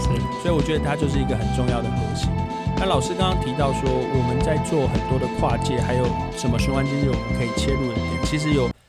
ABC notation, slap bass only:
X:1
M:4/4
L:1/16
Q:"Swing 16ths" 1/4=110
K:C
V:1 name="Slap bass" clef=bass
C,,2 z C,, z D,, z E,, C,,2 C,,2 B,,,2 E,,,2 | F,,,2 z F,,, z E,,, z G,,,2 z A,,,2 z2 E,,,2 | F,,,2 z F,,, z G,,, z A,,, F,,,2 F,,,2 E,,, F,,, z G,,, | C,,2 z C,, z B,,, z D,,2 z E,,2 z2 B,,,2 |]